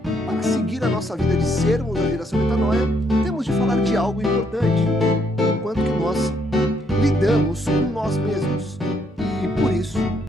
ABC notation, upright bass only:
X:1
M:3/4
L:1/8
Q:"Swing" 1/4=158
K:G
V:1 name="Upright bass" clef=bass
F,,,6 | E,,,6 | D,,6 | C,,6 |
A,,,6 | D,,6 | G,,,6 | G,,,6 |
F,,,2 G,,,2 F,,,2 |]